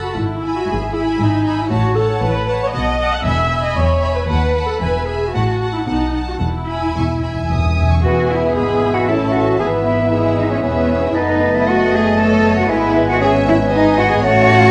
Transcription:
Already playing: F#5 A5 B5
0.05 F#4
0.16 G#1 G#2 E4
0.42 E5 G#5 B5
0.58 F#4
0.68 G#1 G#2 G#4
0.94 E4 E5 G#5 B5
1.20 G#1 G#2 D#4
1.45 E5 G#5 B5
1.61 E4
1.70 A1 A2 F#4 C#5 F#5 A5
1.96 A4 C#5 F#5 A5
2.23 A1 A2 B4
2.47 C#5 F#5 A5
2.64 C#5
2.73 B1 B2 D#5 F#5 A5
2.99 F#5 A5
3.14 F#5
3.25 E1 E2 E5 G#5 B5
3.50 E5 G#5 B5
3.65 D#5
3.77 E1 E2 C#5
4.01 E5 G#5 B5
4.16 B4
4.28 D#2 B4 F#5 A5 B5
4.55 F#5 A5 B5
4.68 A4
4.81 E1 E2 B4 E5 G#5 B5
5.08 G#4 E5 G#5 B5
5.34 A1 A2 F#4 F#5 A5
5.61 F#5 A5
5.75 E4
5.87 B1 B2 D#4 F#5 A5
6.14 F#5 A5
6.29 F#4
6.41 E1 E2 E4
6.49 E2
6.56 E2
6.64 E2
6.69 E5 G#5 B5
6.73 E2
6.82 E2
6.89 E2
6.96 E1 E2 C#6
7.05 E2
7.12 E2
7.20 E2 E5
7.24 G#5 B5
7.28 E2
7.35 E2
7.44 E2
7.50 E1 E2 D#6
7.59 E2
7.66 E2
7.74 E2 E5 G#5
7.82 E2
7.89 E2 C#6
8.04 E2 E3 B3 F#4 G#4 B4 E5 F#5 G#5
8.30 E4 E5
8.55 G#1 G#3 G#4 G#5 B5
8.94 F#4 F#5
9.07 A1 A3 C#4 E4 A4 C#5 E5 A5
9.33 F#4 F#5
9.59 G#1 B3 G#4 B4 E5 G#5
9.84 E4 E5
10.11 G#3 B3 E4 G#4 E5
10.37 D#4 D#5
10.50 C#4 C#5
10.63 E1 B3 C#4 G#4 B4 E5
11.02 E4 E5
11.14 F#1 B3 D#4 B4 D#5 A5
11.18 A3
11.54 E4 E5
11.65 A3 F#4 D#5 F#5
11.93 G#4 G#5
12.18 A3 A4 C#5 A5
12.56 F#4 F#5
12.69 G#1 G#3 B3 E4 B4 E5 G#5
13.07 F#4 F#5
13.21 C#4 G#4 E5 G#5
13.47 E4 E5
13.71 B3 D#4 D#5 G#5
13.75 B3
13.98 F#4 F#5
14.10 G#4 G#5
14.23 A1 A3 C#4 F#4 C#5 F#5 A5
14.49 F#5

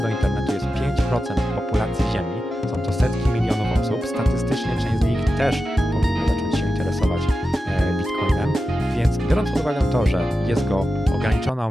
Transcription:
Already playing: C4 C#4 F4 G#4
0.00 G#5
0.11 C4 C#4 F4 G#4 C5
0.23 C2, muted clean electric guitar stroke, kick, closed hi-hat
0.36 muted clean electric guitar stroke
0.48 F5, muted clean electric guitar stroke, snare, closed hi-hat
0.62 C2 C#4 G#4 C5
0.73 C2 C#4 G#4 C5 F5, open hi-hat
0.87 B1, muted clean electric guitar stroke
0.98 A#1 C4 C#4 F4 G#4 C5, kick, snare, crash
1.05 G#4
1.26 G#5
1.37 A#1 C4 C#4 F4 G#4 C5, kick, snare
1.44 G#4
1.51 F5
1.74 A#1 C4 C#4 F4 G#4 A#4 C#5, kick, snare
1.99 A#1 C4 C#4 F4 G#4 C5, kick, snare, crash
2.51 F5
2.63 mid tom
2.74 F5, floor tom
2.88 floor tom
3.00 A#1 C4 C#4 F4 G#4 G#5, muted clean electric guitar stroke, kick, crash
3.14 C#4 G#4 C#5
3.25 C#4 G#4 C#5 F5, kick, closed hi-hat
3.39 A#1 F#5, muted clean electric guitar stroke
3.50 muted clean electric guitar stroke, snare, closed hi-hat
3.64 A#1 C#4 G#4 C5
3.75 A#2 C4 C#4 F4 G#4 F5, muted clean electric guitar stroke, kick, closed hi-hat
3.89 D#5, muted clean electric guitar stroke
4.01 C#5, muted clean electric guitar stroke, closed hi-hat
4.14 A#3 C#4 F4 G#4 C5
4.25 A#1, muted clean electric guitar stroke, kick, closed hi-hat
4.39 muted clean electric guitar stroke
4.51 G#5, muted clean electric guitar stroke, snare, closed hi-hat
4.64 A#1 C#4 G#4 C5
4.76 G#1 C#4 G#4 C5 G#5, open hi-hat
4.89 G1, muted clean electric guitar stroke
5.01 F#1 A#3 D#4 E4 G#4 E5, muted clean electric guitar stroke, kick, closed hi-hat
5.15 E4 A#4 D#5
5.26 F#1 E4 A#4 D#5 G#5, kick, closed hi-hat
5.40 F#5, muted clean electric guitar stroke
5.52 muted clean electric guitar stroke, snare, closed hi-hat
5.65 E4 A#4 E5
5.77 G#1 A#3 D#4 E4 G#4 G#5, muted clean electric guitar stroke, kick, closed hi-hat
5.90 A#5, muted clean electric guitar stroke
6.02 F#1 A#5, muted clean electric guitar stroke, kick, closed hi-hat
6.15 G#3 D#4 E4 G#4 A#4 D#5
6.22 A#3
6.27 E1, muted clean electric guitar stroke, kick, closed hi-hat
6.41 muted clean electric guitar stroke
6.53 G#1 G#5, muted clean electric guitar stroke, snare, closed hi-hat
6.67 muted clean electric guitar stroke
6.78 F#1 G#5, open hi-hat
6.92 muted clean electric guitar stroke
6.99 C4 D#4 B5, kick, closed hi-hat
7.03 F1 F4 G#4 C6, muted clean electric guitar stroke
7.17 F4 G#4 F5, snare
7.29 F4 G#4 F5 G#5, kick, snare, closed hi-hat
7.42 F1 A#5, muted clean electric guitar stroke, snare
7.53 G#5, muted clean electric guitar stroke, snare, closed hi-hat
7.67 F1 F4 G#4 D#5
7.78 F2 C4 D#4 F4 G#4 G#5, muted clean electric guitar stroke, kick, closed hi-hat
7.92 muted clean electric guitar stroke
8.04 C6, muted clean electric guitar stroke, closed hi-hat
8.18 C4 D#4 F4 G4 G#4 D#5
8.25 G#4
8.29 F1 G#5, muted clean electric guitar stroke, kick, closed hi-hat
8.44 A#5, muted clean electric guitar stroke
8.55 F5, muted clean electric guitar stroke, snare, closed hi-hat
8.68 F1 F4 G#4 D#5
8.80 C2 F4 G#4 D#5 F5, open hi-hat
8.93 B1, muted clean electric guitar stroke
9.04 A#1 C4 C#4 F4 G#4, muted clean electric guitar stroke, kick, closed hi-hat
9.11 D4
9.19 F4 G#4 D5, snare
9.30 A#1 F4 G#4 D5, kick, closed hi-hat
9.44 G#5, muted clean electric guitar stroke, snare
9.55 F5, muted clean electric guitar stroke, snare, closed hi-hat
9.70 F4 G#4 F5
9.80 C2 C4 D4 F4 G#4, muted clean electric guitar stroke, kick, open hi-hat
9.95 muted clean electric guitar stroke
10.01 D#5
10.06 A#1 D5, muted clean electric guitar stroke, kick, closed hi-hat
10.19 C4 D4 F4 G#4 D5
10.31 G#1, muted clean electric guitar stroke, closed hi-hat
10.45 muted clean electric guitar stroke
10.56 C2 F5, muted clean electric guitar stroke, snare, closed hi-hat
10.70 muted clean electric guitar stroke
10.77 E5
10.81 G1 F5, closed hi-hat
10.95 muted clean electric guitar stroke
11.06 F#1 A3 C#4 F4 G#4 G#5, muted clean electric guitar stroke, kick, closed hi-hat
11.13 A#3
11.20 F4 A#4 D#5, snare
11.30 F4 A#4 D#5 F5 F#5, kick, closed hi-hat
11.46 F#1, muted clean electric guitar stroke

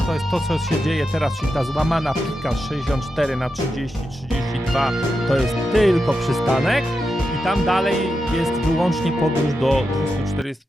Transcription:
0.00 G1 A#4, kick, closed hi-hat
0.36 G1, closed hi-hat
0.67 G1 C5, snare, closed hi-hat
1.07 closed hi-hat
1.40 F1 D5, kick, closed hi-hat
1.79 F1, kick, snare, closed hi-hat
2.15 F1, snare, closed hi-hat
2.51 F1, kick, closed hi-hat
2.87 F1, kick, closed hi-hat
3.23 F1, closed hi-hat
3.58 F1, snare, closed hi-hat
3.95 F1, kick, closed hi-hat
4.30 A#1 A#2 F3, kick, closed hi-hat
4.34 A#3
4.66 A#1 F5, muted steel-string acoustic guitar stroke, kick, snare, closed hi-hat
5.02 A#1 A#3 D4 F4 A#4, snare, closed hi-hat
5.38 A#2 F3 A#3 D#5, kick, closed hi-hat
5.56 A#3 D4 F4 A#4, snare
5.75 A#1 D5, kick, closed hi-hat
6.11 A#1 D5, closed hi-hat
6.28 A#3 D4 F4 A#4
6.47 A#1 A#2 F3 A#3 C5, snare, closed hi-hat
6.84 A#4, closed hi-hat
7.01 A#3 D4 F4 A#4
7.19 D#2 D#3 A#3 D#4, kick, closed hi-hat
7.55 D#2, muted steel-string acoustic guitar stroke, kick, closed hi-hat
7.90 D#2 G3 A#3 F4 A#4, snare, closed hi-hat
8.27 D#2 D#3 A#3 D#4, kick, closed hi-hat
8.45 G3 A#3 F4 A#4
8.63 D#2, kick, closed hi-hat
9.00 D#2, closed hi-hat
9.17 G3 A#3 F4 A#4
9.34 D#2 D#3 A#3 D#4, snare, closed hi-hat
9.71 G1 G2 D3 G3, kick, closed hi-hat
9.89 G3 D4 G4 A#4
10.07 G1, closed hi-hat

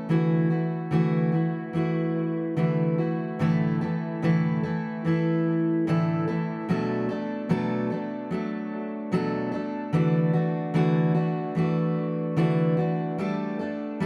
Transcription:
Already playing: C#4
0.09 D3 E3 A3 E4 F#4
0.50 A3 E4 F#4
0.91 D3 E3 A3 E4 F#4
1.32 A3 E4 F#4
1.73 E3 A3 E4 F#4
2.57 D3 E3 A3 E4 F#4
2.98 A3 E4 F#4
3.39 A2 D3 E3 A3 E4 A4
3.81 E3 A3 E4 A4
4.22 A2 D3 E3 A3 E4 A4
4.63 E3 A3 E4 A4
5.05 E3 A3 E4 A4
5.87 A2 D3 E3 A3 E4 A4
6.28 E3 A3 E4 A4
6.69 B2 F#3 A3 D4 A4
7.09 A3 D4 A4
7.49 B2 F#3 A3 D4 A4
7.90 A3 D4 A4
8.31 F#3 A3 D4 A4
9.12 B2 F#3 A3 D4 A4
9.52 A3 D4 A4
9.93 D3 E3 A3 D4 F#4
10.33 A3 D4 F#4
10.74 D3 E3 A3 D4 F#4
11.14 A3 D4 F#4
11.55 E3 A3 D4 F#4
12.37 D3 E3 A3 D4 F#4
12.77 A3 D4 F#4
13.18 G3 A3 D4 A4
13.59 A3 D4 A4
14.00 G3 A3 D4

